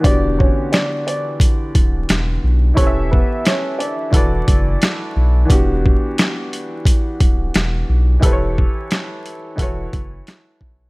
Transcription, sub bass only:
X:1
M:4/4
L:1/16
Q:"Swing 16ths" 1/4=88
K:Edor
V:1 name="Sub bass" clef=bass
E,,,3 z6 z D,,,2 E,,,2 B,,,2 | E,,,3 z4 z E,,,2 F,,,2 z2 B,,,2 | E,,,3 z6 z D,,,2 E,,,2 B,,,2 | E,,,3 z4 z E,,,2 F,,,2 z2 B,,,2 |]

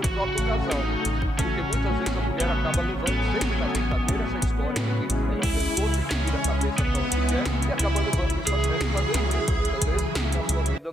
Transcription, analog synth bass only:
X:1
M:4/4
L:1/8
Q:1/4=89
K:F#dor
V:1 name="Analog synth bass" clef=bass
A,,, A,,, A,,, A,,, A,,, A,,, A,,, A,,, | A,,, A,,, A,,, A,,, A,,, A,,, A,, A,,, | [K:C#m] C,, C,, C,, C,, C,, C,, C,, C,, | C,, C,, C,, C,, C,, C,, C,, C,, |]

